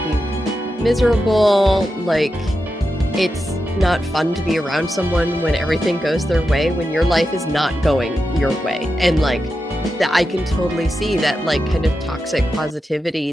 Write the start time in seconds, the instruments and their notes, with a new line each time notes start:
Already playing: tine electric piano A3 B3 D4 F#4 B4, french horn section B3 D4 F#4, string section D4 B4 G#5, celesta G#5
0.00 clean electric guitar D4 F#4 B4
0.12 fingered electric bass C#2, celesta B5, muted clean electric guitar stroke, kick, closed hi-hat, high conga
0.32 muted clean electric guitar stroke, closed hi-hat, high conga
0.46 clean electric guitar D4 F#4 B4, snare, closed hi-hat, muted conga
0.66 muted conga, high conga
0.78 fingered electric bass G1, tine electric piano A3 B3 D4 F#4 B4, muted clean electric guitar stroke, closed hi-hat, low conga
0.99 clean electric guitar D4 F#4 B4, kick, closed hi-hat
1.12 fingered electric bass F#1, french horn section E3 A3, tine electric piano A3 C4 E4 F#4 C5, string section C4 A4 F#5, clean electric guitar E4 A4 C5, kick, closed hi-hat, muted conga, low conga
1.33 muted clean electric guitar stroke, snare, muted conga
1.46 muted clean electric guitar stroke, closed hi-hat
1.66 fingered electric bass E1, clean electric guitar E4 A4 C5, kick, closed hi-hat, high conga
1.80 muted clean electric guitar stroke, snare, closed hi-hat
1.99 muted clean electric guitar stroke, closed hi-hat, muted conga, high conga
2.14 celesta D6, muted fingered electric bass stroke, closed hi-hat, low conga
2.33 fingered electric bass F#1, clean electric guitar E4 A4 C5, closed hi-hat, high conga
2.46 fingered electric bass F1, french horn section D#3 G4 D5, tine electric piano G3 D#4 F4 G4 D5, string section D4 C5 F5, muted clean electric guitar stroke, kick, closed hi-hat
2.52 tine electric piano A3
2.66 clean electric guitar D#4 A4 D5
2.81 fingered electric bass G1, muted clean electric guitar stroke, kick, closed hi-hat, high conga
3.00 muted clean electric guitar stroke, kick, closed hi-hat, high conga
3.14 clean electric guitar D#4 A4 D5, snare, closed hi-hat, muted conga
3.34 fingered electric bass F1, closed hi-hat, muted conga, high conga
3.47 fingered electric bass F#1, tine electric piano A3 D#4 F4 G4 D5, muted clean electric guitar stroke, closed hi-hat, low conga
3.66 fingered electric bass F1, clean electric guitar D#4 A4 D5, closed hi-hat
3.80 fingered electric bass E1, french horn section D3 G3 E4, tine electric piano B3 D4 E4 G4 D5, clean electric guitar E4 G4 D5, string section E4 D5 G5, kick, closed hi-hat, muted conga, low conga
4.00 muted clean electric guitar stroke, snare, closed hi-hat, muted conga
4.13 muted clean electric guitar stroke, closed hi-hat
4.33 fingered electric bass E1, clean electric guitar E4 G4 D5, closed hi-hat, high conga
4.47 celesta C#6, muted clean electric guitar stroke, snare, closed hi-hat
4.66 muted clean electric guitar stroke, closed hi-hat, muted conga, high conga
4.82 muted fingered electric bass stroke, closed hi-hat, low conga
4.99 fingered electric bass F#1, clean electric guitar E4 G4 D5, closed hi-hat
5.14 clean electric guitar E4 G4 D5, kick, closed hi-hat
5.35 muted fingered electric bass stroke, closed hi-hat, muted conga
5.48 fingered electric bass E1, muted clean electric guitar stroke, kick, closed hi-hat, high conga
5.67 muted clean electric guitar stroke, closed hi-hat, high conga
5.81 clean electric guitar E4 G4 D5, snare, closed hi-hat
6.01 muted conga, high conga
6.14 fingered electric bass D2, tine electric piano B3 D4 E4 G4 D5, muted clean electric guitar stroke, closed hi-hat, low conga
6.34 clean electric guitar E4 G4 D5, kick, closed hi-hat
6.48 fingered electric bass C#2, french horn section C#3 B3, tine electric piano B3 C#4 E4 G#4 C#5, clean electric guitar E4 B4 C#5, string section E4 C#5 G#5, kick, closed hi-hat, low conga
6.69 muted clean electric guitar stroke, snare, muted conga
6.81 celesta B6, muted clean electric guitar stroke, closed hi-hat
7.02 fingered electric bass B1, clean electric guitar E4 B4 C#5, kick, closed hi-hat, high conga
7.16 muted clean electric guitar stroke, snare, closed hi-hat, muted conga
7.35 muted clean electric guitar stroke, muted conga, high conga
7.49 muted fingered electric bass stroke, closed hi-hat, low conga
7.69 fingered electric bass C#2, clean electric guitar E4 B4 C#5, closed hi-hat
7.82 fingered electric bass F#1, french horn section E3 A#3 F#4, tine electric piano A#3 C#4 E4 F#4 C#5, string section C#4 A#4 F#5, muted clean electric guitar stroke, kick, closed hi-hat
8.02 clean electric guitar E4 A#4 C#5, muted fingered electric bass stroke, muted conga
8.16 fingered electric bass A#1, muted clean electric guitar stroke, kick, closed hi-hat, high conga
8.36 muted clean electric guitar stroke, kick, closed hi-hat, high conga
8.50 clean electric guitar E4 A#4 C#5, snare, closed hi-hat, muted conga
8.69 closed hi-hat, high conga
8.82 fingered electric bass C2, tine electric piano A#3 C#4 E4 F#4 C#5, muted clean electric guitar stroke, closed hi-hat, low conga
9.04 clean electric guitar E4 A#4 C#5, closed hi-hat
9.17 fingered electric bass B1, french horn section D3 B3 A4, tine electric piano A3 B3 C#4 F#4 B4, string section D4 B4 F#5, clean electric guitar F#4 A4 D5, kick, closed hi-hat, muted conga, low conga
9.25 tine electric piano D4
9.37 muted clean electric guitar stroke
9.50 celesta G#5, muted clean electric guitar stroke, closed hi-hat
9.70 fingered electric bass A1, clean electric guitar F#4 A4 D5, closed hi-hat, high conga
9.84 muted clean electric guitar stroke, snare, closed hi-hat, muted conga
10.04 muted clean electric guitar stroke, muted conga, high conga
10.18 muted fingered electric bass stroke, closed hi-hat, low conga
10.37 fingered electric bass B1, clean electric guitar F#4 A4 D5, closed hi-hat
10.50 fingered electric bass G#1, french horn section C3 G#3 F#4, tine electric piano G#3 C4 D#4 F#4 C5, string section C4 G#4 D#5, muted clean electric guitar stroke, kick, closed hi-hat, muted conga
10.70 clean electric guitar F#4 C5 D#5, closed hi-hat, muted conga
10.85 fingered electric bass G#1, muted clean electric guitar stroke, kick, closed hi-hat, high conga
11.05 muted clean electric guitar stroke, closed hi-hat, high conga
11.18 clean electric guitar F#4 C5 D#5, snare, closed hi-hat, muted conga
11.38 closed hi-hat, high conga
11.51 fingered electric bass D2, tine electric piano G#3 C4 D#4 F#4 C5, muted clean electric guitar stroke, closed hi-hat, low conga
11.71 muted clean electric guitar stroke, kick, closed hi-hat
11.85 fingered electric bass C#2, french horn section C#3 B3 E4, tine electric piano B3 C#4 E4 C#5, string section C#4 B4 E5, clean electric guitar G4 B4 E5, kick, closed hi-hat, muted conga, low conga
12.05 muted clean electric guitar stroke, muted conga
12.19 celesta E5, muted clean electric guitar stroke, closed hi-hat
12.39 fingered electric bass B1, clean electric guitar G4 B4 E5, kick, closed hi-hat, high conga
12.53 muted clean electric guitar stroke, snare, closed hi-hat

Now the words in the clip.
be miserable like it's not fun to be around someone when everything goes their way when your life is not going your way and like that I can totally see that like kind of toxic positivity